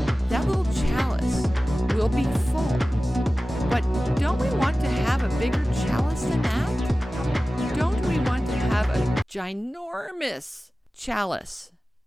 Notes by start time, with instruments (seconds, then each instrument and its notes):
Already playing: synth drone B2 F#3, ambient pad B3 F#4
0.08 acid bass B2, kick, clap, closed hi-hat, ride
0.18 detuned saw bass B1, ambient pad B5, closed hi-hat
0.30 detuned saw bass B1, acid bass B3, mid tom, open hi-hat
0.42 detuned saw bass B1, acid bass A2, ambient pad F#5, closed hi-hat
0.53 kick, closed hi-hat, ride
0.65 detuned saw bass B1, acid bass A3, closed hi-hat
0.76 detuned saw bass B1, acid bass D3, mid tom, open hi-hat
0.87 detuned saw bass B1, acid bass D3, closed hi-hat
0.99 acid bass B2, kick, clap, closed hi-hat, ride
1.10 detuned saw bass B1, closed hi-hat, mid tom
1.21 detuned saw bass B1, acid bass B3, open hi-hat
1.33 detuned saw bass B1, acid bass A2, closed hi-hat
1.44 acid bass F#3, kick, closed hi-hat, ride
1.56 detuned saw bass B1, clap, closed hi-hat
1.67 detuned saw bass B1, acid bass D3, open hi-hat
1.78 detuned saw bass B1, closed hi-hat
1.90 acid bass B2, kick, clap, closed hi-hat, ride
2.01 detuned saw bass B1, acid bass A2, closed hi-hat
2.12 detuned saw bass B1, acid bass B3, mid tom, open hi-hat
2.24 detuned saw bass B1, acid bass A2, closed hi-hat
2.35 acid bass A3, kick, closed hi-hat, ride
2.47 detuned saw bass B1, acid bass B2, closed hi-hat
2.58 detuned saw bass B1, acid bass D3, mid tom, open hi-hat
2.69 detuned saw bass B1, acid bass B2, closed hi-hat
2.81 kick, clap, closed hi-hat, ride
2.92 detuned saw bass B1, acid bass A2, closed hi-hat, mid tom
3.03 detuned saw bass B1, open hi-hat
3.15 detuned saw bass B1, acid bass B3, closed hi-hat
3.26 acid bass B2, kick, closed hi-hat, ride
3.37 detuned saw bass B1, clap, closed hi-hat
3.49 detuned saw bass B1, acid bass E3, open hi-hat
3.60 detuned saw bass B1, acid bass D3, closed hi-hat
3.71 acid bass B2, kick, clap, closed hi-hat, ride
3.83 detuned saw bass B1, closed hi-hat
3.94 detuned saw bass B1, acid bass B3, mid tom, open hi-hat
4.06 detuned saw bass B1, acid bass A2, closed hi-hat
4.17 kick, closed hi-hat, ride
4.28 detuned saw bass B1, acid bass A3, closed hi-hat
4.40 detuned saw bass B1, acid bass D3, mid tom, open hi-hat
4.51 detuned saw bass B1, acid bass D3, closed hi-hat
4.62 acid bass B2, kick, clap, closed hi-hat, ride
4.74 detuned saw bass B1, closed hi-hat, mid tom
4.85 detuned saw bass B1, acid bass B3, open hi-hat
4.97 detuned saw bass B1, acid bass A2, closed hi-hat
5.08 acid bass F#3, kick, closed hi-hat, ride
5.19 detuned saw bass B1, clap, closed hi-hat
5.30 detuned saw bass B1, acid bass D3, open hi-hat
5.42 detuned saw bass B1, closed hi-hat
5.53 acid bass B2, kick, clap, closed hi-hat, ride
5.65 detuned saw bass B1, acid bass A2, closed hi-hat
5.76 detuned saw bass B1, acid bass B3, mid tom, open hi-hat
5.87 detuned saw bass B1, acid bass A2, closed hi-hat
5.99 acid bass A3, kick, closed hi-hat, ride
6.10 detuned saw bass B1, acid bass B2, closed hi-hat
6.21 detuned saw bass B1, acid bass D3, mid tom, open hi-hat
6.33 detuned saw bass B1, acid bass B2, closed hi-hat
6.44 kick, clap, closed hi-hat, ride
6.56 detuned saw bass B1, acid bass A2, closed hi-hat, mid tom
6.67 detuned saw bass B1, open hi-hat
6.78 detuned saw bass B1, acid bass B3, closed hi-hat
6.90 acid bass B2, kick, closed hi-hat, ride
7.01 detuned saw bass B1, clap, closed hi-hat
7.12 detuned saw bass B1, acid bass E3, open hi-hat
7.24 detuned saw bass B1, acid bass D3, closed hi-hat
7.35 acid bass B2, kick, clap, closed hi-hat, ride
7.47 detuned saw bass B1, closed hi-hat
7.58 detuned saw bass B1, acid bass B3, mid tom, open hi-hat
7.69 detuned saw bass B1, acid bass A2, closed hi-hat
7.81 kick, closed hi-hat, ride
7.92 detuned saw bass B1, acid bass A3, closed hi-hat
8.03 detuned saw bass B1, acid bass D3, synth stab F#3 B3 F#4, mid tom, open hi-hat
8.15 detuned saw bass B1, acid bass D3, closed hi-hat
8.26 acid bass B2, kick, clap, closed hi-hat, ride
8.38 detuned saw bass B1, closed hi-hat, mid tom
8.49 detuned saw bass B1, synth stab F#3 B3 F#4, acid bass B3, open hi-hat
8.60 detuned saw bass B1, acid bass A2, closed hi-hat
8.72 acid bass F#3, kick, closed hi-hat, ride
8.83 detuned saw bass B1, clap, closed hi-hat
8.94 detuned saw bass B1, acid bass D3, synth stab F#3 B3 F#4, open hi-hat
9.06 detuned saw bass B1, closed hi-hat
9.17 acid bass B2, kick, clap, closed hi-hat, ride